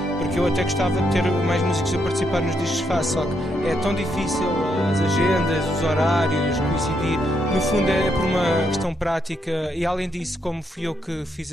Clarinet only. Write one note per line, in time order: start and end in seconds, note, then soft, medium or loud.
0.00 0.33 D4 medium
0.32 1.01 G4 medium
1.00 1.96 A4 medium
1.96 2.30 G4 medium
2.29 2.92 E4 medium
3.54 4.10 F#4 medium
4.14 4.78 A4 medium
4.76 5.68 B4 medium
5.67 5.98 A4 medium
5.96 6.58 B4 medium
6.59 7.52 A4 medium
7.51 7.84 D5 medium
7.82 8.45 C5 medium
8.45 8.64 B4 medium
8.63 8.79 G4 medium
8.77 8.84 A4 medium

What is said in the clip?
porque eu até gostava de ter mais músicos a participar nos discos faço, só que é tão difícil eh, as agendas, os horários, coincidir. No fundo é por uma questão prática e além disso, como fui eu que fiz